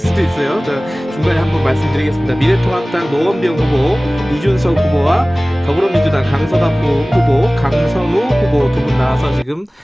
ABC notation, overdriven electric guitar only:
X:1
M:4/4
L:1/8
Q:1/4=102
K:Fmix
V:1 name="Overdriven electric guitar"
[F,A,CFA]4 [G,EGB]4 | [B,,F,B,DFB]4 [=B,DG=B]4 | F, F, C F G, B, B E | B,, F, B, D =B,, A, A D |]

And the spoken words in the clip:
수도 있어요. 자 중간에 한번 말씀드리겠습니다. 미래통합당 노원병 후보, 이준석 후보와 더불어민주당 강서갑 후보, 강선우 후보 두 분 나와서 지금